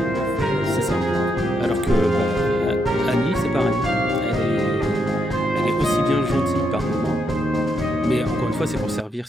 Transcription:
0.00 0.31 C2 medium
0.00 0.41 E4 medium
0.00 0.38 A#4 medium
0.00 0.35 C5 medium
0.00 0.39 C5 medium
0.14 0.23 A#3 medium
0.14 0.23 C4 medium
0.14 0.23 E4 medium
0.14 snare medium
0.38 0.79 G1 medium
0.38 0.90 G4 medium
0.38 0.85 A#4 medium
0.38 0.85 C5 medium
0.38 concert bass drum medium
0.38 snare medium
0.62 0.72 A#3 medium
0.62 0.72 C4 medium
0.62 0.72 E4 medium
0.62 snare medium
0.87 1.26 F2 medium
0.87 1.86 F4 medium
0.87 1.70 G#4 medium
0.87 1.34 G#4 medium
0.87 1.70 C5 medium
0.87 concert bass drum medium
0.87 snare medium
1.00 snare medium
1.13 1.21 G#3 medium
1.13 1.22 C4 medium
1.13 1.22 F4 medium
1.13 snare medium
1.37 1.78 C2 medium
1.37 1.83 G4 medium
1.37 concert bass drum medium
1.37 snare medium
1.62 1.72 G#3 medium
1.62 1.71 C4 medium
1.62 1.72 F4 medium
1.62 snare medium
1.75 snare medium
1.86 2.27 F2 medium
1.86 2.68 F4 medium
1.86 2.32 G#4 medium
1.86 2.81 G#4 medium
1.86 2.81 C5 medium
1.86 concert bass drum medium
1.86 snare medium
2.12 2.20 G#3 medium
2.12 2.21 C4 medium
2.12 2.20 F4 medium
2.36 2.77 C2 medium
2.36 2.81 G#4 medium
2.36 concert bass drum medium
2.36 snare medium
2.60 2.69 G#3 medium
2.60 2.69 C4 medium
2.60 2.69 F4 medium
2.85 3.26 A#1 medium
2.85 3.31 G4 medium
2.85 3.31 A#4 medium
2.85 3.33 C#5 medium
2.85 concert bass drum medium
2.85 snare medium
2.85 crash soft
2.98 snare soft
3.10 3.19 G3 medium
3.10 3.19 C#4 medium
3.10 3.18 G4 medium
3.10 snare medium
3.33 3.75 A#1 medium
3.33 3.86 F4 medium
3.33 3.80 G4 medium
3.33 3.83 C#5 loud
3.33 3.80 C#5 medium
3.33 concert bass drum medium
3.33 snare medium
3.59 3.67 G3 medium
3.59 3.67 C#4 medium
3.59 3.67 G4 medium
3.59 snare medium
3.72 snare medium
3.83 4.25 C2 medium
3.83 4.33 D#4 medium
3.83 4.29 G4 medium
3.83 4.31 C5 medium
3.83 4.29 F5 loud
3.83 concert bass drum medium
3.83 snare medium
4.07 4.16 G3 medium
4.07 4.16 C4 medium
4.07 4.16 G4 medium
4.07 snare medium
4.32 4.73 G1 medium
4.32 5.02 G4 medium
4.32 4.78 G4 medium
4.32 4.78 C5 medium
4.32 4.82 D#5 medium
4.32 concert bass drum medium
4.32 snare medium
4.57 4.66 G3 medium
4.57 4.66 C4 medium
4.57 4.66 G4 medium
4.57 snare medium
4.81 5.23 G#1 medium
4.81 5.29 F4 medium
4.81 5.30 G#4 medium
4.81 5.27 C5 medium
4.81 concert bass drum medium
4.81 snare medium
4.94 snare medium
5.06 5.15 G#3 medium
5.06 5.15 C4 medium
5.06 5.15 F4 medium
5.06 snare medium
5.30 5.72 G#1 medium
5.30 5.76 F4 medium
5.30 6.26 F4 medium
5.30 5.76 C5 medium
5.30 5.77 C5 medium
5.30 concert bass drum medium
5.30 snare medium
5.56 5.65 G#3 medium
5.56 5.65 C4 medium
5.56 5.65 F4 medium
5.56 snare soft
5.68 snare medium
5.80 6.21 A#1 medium
5.80 6.26 F4 medium
5.80 6.27 C#5 medium
5.80 6.27 D#5 loud
5.80 concert bass drum medium
5.80 snare medium
6.04 6.14 F3 medium
6.04 6.14 C#4 medium
6.04 6.13 F4 medium
6.04 snare medium
6.28 6.70 F2 medium
6.28 6.80 C#4 medium
6.28 6.74 F4 medium
6.28 6.74 C#5 medium
6.28 6.79 C#5 medium
6.28 concert bass drum medium
6.28 snare medium
6.54 6.63 F3 medium
6.54 6.63 C#4 medium
6.54 6.63 F4 medium
6.54 snare soft
6.77 7.19 D#2 medium
6.77 7.27 C4 medium
6.77 7.26 G#4 medium
6.77 7.28 G#4 medium
6.77 7.26 C5 medium
6.77 concert bass drum medium
6.77 snare medium
6.77 crash soft
6.92 snare soft
7.02 7.11 G#3 medium
7.02 7.11 C4 medium
7.02 7.12 D#4 medium
7.02 snare medium
7.27 7.66 D#2 medium
7.27 8.71 D#4 medium
7.27 7.73 G#4 medium
7.27 7.73 C5 medium
7.27 7.77 C5 medium
7.27 concert bass drum medium
7.27 snare medium
7.52 7.61 G#3 soft
7.52 7.61 C4 soft
7.52 7.61 D#4 medium
7.52 snare soft
7.66 snare soft
7.76 8.18 D#2 medium
7.76 8.71 G4 medium
7.76 8.71 C#5 medium
7.76 8.24 D#5 medium
7.76 concert bass drum medium
7.76 snare medium
8.02 8.10 G3 soft
8.02 8.11 C#4 soft
8.02 8.10 D#4 soft
8.02 snare soft
8.26 8.67 A#1 medium
8.26 8.51 C5 medium
8.26 concert bass drum medium
8.26 snare medium
8.50 8.59 G3 soft
8.50 8.59 C#4 soft
8.50 8.59 D#4 soft
8.50 8.76 A#4 medium
8.50 snare medium
8.74 9.00 G#2 medium
8.74 9.00 C4 medium
8.74 9.00 G#4 medium
8.74 9.00 C5 medium
8.74 concert bass drum medium
8.74 snare medium
8.88 snare soft

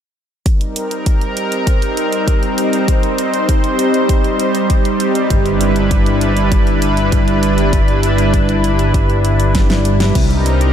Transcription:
0.46 10.12 G3 medium
0.46 5.27 C4 medium
0.46 5.27 D#4 medium
0.46 2.86 A#4 loud
0.46 kick loud
0.46 closed hi-hat medium
0.61 closed hi-hat soft
0.76 closed hi-hat medium
0.91 closed hi-hat medium
1.06 kick loud
1.06 closed hi-hat medium
1.21 closed hi-hat soft
1.37 closed hi-hat medium
1.52 closed hi-hat medium
1.67 kick loud
1.67 closed hi-hat medium
1.82 closed hi-hat soft
1.97 closed hi-hat medium
2.13 closed hi-hat medium
2.28 kick loud
2.28 closed hi-hat medium
2.43 closed hi-hat soft
2.58 closed hi-hat medium
2.73 closed hi-hat medium
2.88 5.28 C5 loud
2.88 kick loud
2.88 closed hi-hat medium
3.03 closed hi-hat soft
3.18 closed hi-hat medium
3.34 closed hi-hat medium
3.49 kick loud
3.49 closed hi-hat medium
3.64 closed hi-hat soft
3.79 closed hi-hat medium
3.94 closed hi-hat medium
4.09 kick loud
4.09 closed hi-hat medium
4.24 closed hi-hat soft
4.40 closed hi-hat medium
4.55 closed hi-hat medium
4.70 kick loud
4.70 closed hi-hat medium
4.85 closed hi-hat soft
5.00 closed hi-hat medium
5.15 closed hi-hat medium
5.30 10.12 G1 medium
5.30 10.12 D4 medium
5.30 10.12 E4 medium
5.30 10.12 B4 loud
5.30 kick loud
5.30 closed hi-hat medium
5.46 closed hi-hat soft
5.61 closed hi-hat medium
5.76 closed hi-hat medium
5.91 kick loud
5.91 closed hi-hat medium
6.06 closed hi-hat soft
6.21 closed hi-hat medium
6.37 closed hi-hat medium
6.52 kick loud
6.52 closed hi-hat medium
6.67 closed hi-hat soft
6.82 closed hi-hat medium
6.97 closed hi-hat medium
7.12 kick loud
7.12 closed hi-hat medium
7.28 closed hi-hat soft
7.43 closed hi-hat medium
7.58 closed hi-hat medium
7.73 kick loud
7.73 closed hi-hat medium
7.88 closed hi-hat soft
8.03 closed hi-hat medium
8.18 closed hi-hat medium
8.34 kick loud
8.34 closed hi-hat medium
8.49 closed hi-hat soft
8.64 closed hi-hat medium
8.79 closed hi-hat medium
8.94 kick loud
8.94 closed hi-hat medium
9.10 closed hi-hat soft
9.25 closed hi-hat medium
9.40 closed hi-hat medium
9.55 kick loud
9.55 snare medium
9.55 closed hi-hat medium
9.70 snare medium
9.70 closed hi-hat soft
9.85 closed hi-hat medium
10.00 snare medium
10.00 closed hi-hat medium
10.15 10.72 C2 medium
10.15 10.72 G3 medium
10.15 10.72 C4 medium
10.15 10.72 D#4 medium
10.15 10.72 A#4 loud
10.15 kick loud
10.15 closed hi-hat medium
10.15 crash loud
10.31 closed hi-hat soft
10.46 closed hi-hat medium
10.61 closed hi-hat medium

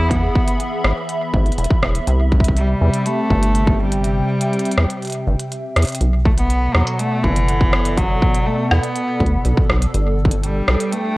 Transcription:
0.00 0.30 E2 loud
0.00 2.08 E3 medium
0.00 2.08 B3 medium
0.00 0.12 E4 loud
0.00 2.08 G#4 medium
0.00 7.58 E5 medium
0.00 3.28 B5 medium
0.11 0.84 B3 medium
0.11 kick medium
0.11 closed hi-hat soft
0.35 kick loud
0.48 closed hi-hat medium
0.60 closed hi-hat soft
0.84 0.93 G#1 loud
0.84 cross-stick loud
1.09 closed hi-hat soft
1.34 1.51 G#1 medium
1.34 kick medium
1.46 closed hi-hat soft
1.52 closed hi-hat soft
1.58 1.67 E1 loud
1.58 closed hi-hat soft
1.64 closed hi-hat medium
1.71 kick loud
1.83 2.00 E1 medium
1.83 cross-stick loud
1.95 closed hi-hat medium
2.07 2.75 C2 loud
2.07 6.01 C3 medium
2.07 closed hi-hat soft
2.32 kick loud
2.40 6.01 C4 medium
2.40 6.01 G4 medium
2.40 kick medium
2.44 closed hi-hat medium
2.48 kick medium
2.57 3.07 G3 loud
2.57 closed hi-hat soft
2.81 2.90 E2 loud
2.93 closed hi-hat medium
3.06 3.81 A3 loud
3.06 closed hi-hat soft
3.26 6.01 G5 medium
3.30 4.23 G1 loud
3.30 kick medium
3.43 closed hi-hat medium
3.55 closed hi-hat soft
3.67 kick loud
3.80 5.52 G3 loud
3.92 closed hi-hat medium
4.04 closed hi-hat medium
4.41 closed hi-hat medium
4.53 closed hi-hat soft
4.60 closed hi-hat soft
4.66 closed hi-hat soft
4.72 closed hi-hat soft
4.78 4.87 E2 loud
4.78 cross-stick loud
4.90 closed hi-hat medium
5.03 closed hi-hat soft
5.05 closed hi-hat soft
5.07 closed hi-hat soft
5.10 closed hi-hat soft
5.12 closed hi-hat soft
5.27 5.36 G1 medium
5.39 closed hi-hat medium
5.52 closed hi-hat medium
5.76 5.85 E2 loud
5.76 cross-stick loud
5.76 closed hi-hat medium
5.82 closed hi-hat medium
5.85 closed hi-hat soft
5.87 closed hi-hat soft
5.87 closed hi-hat medium
5.90 closed hi-hat soft
5.92 closed hi-hat soft
5.95 closed hi-hat medium
6.01 6.69 B1 loud
6.01 9.94 B2 medium
6.01 closed hi-hat medium
6.25 6.31 A3 loud
6.25 9.94 F#5 medium
6.25 kick loud
6.30 11.17 B3 medium
6.30 11.17 A4 medium
6.30 11.17 D5 medium
6.38 6.76 B3 loud
6.38 closed hi-hat medium
6.50 closed hi-hat medium
6.75 6.83 E2 loud
6.75 7.01 F#3 medium
6.75 cross-stick loud
6.87 closed hi-hat medium
6.99 7.25 A3 loud
6.99 closed hi-hat medium
7.24 8.16 F#1 loud
7.24 7.99 E3 loud
7.24 kick medium
7.36 closed hi-hat medium
7.48 closed hi-hat medium
7.61 kick loud
7.73 cross-stick loud
7.85 closed hi-hat medium
7.97 8.48 F#3 loud
7.97 kick medium
7.97 closed hi-hat medium
8.22 kick loud
8.34 closed hi-hat medium
8.47 8.73 A3 loud
8.71 8.80 E2 medium
8.71 9.70 B3 loud
8.71 cross-stick loud
8.84 closed hi-hat medium
8.96 closed hi-hat medium
9.21 9.38 D2 loud
9.21 kick medium
9.27 closed hi-hat medium
9.45 9.54 B1 medium
9.45 closed hi-hat medium
9.57 kick loud
9.70 9.87 B1 medium
9.70 cross-stick loud
9.82 closed hi-hat medium
9.94 10.62 G1 loud
9.94 11.17 G3 medium
9.94 closed hi-hat medium
10.25 11.17 D4 medium
10.25 11.17 G5 medium
10.25 kick loud
10.31 closed hi-hat medium
10.44 10.94 G3 medium
10.44 closed hi-hat medium
10.50 11.17 B4 medium
10.68 10.77 B1 medium
10.68 cross-stick loud
10.80 closed hi-hat medium
10.93 11.17 A3 loud
10.93 closed hi-hat soft

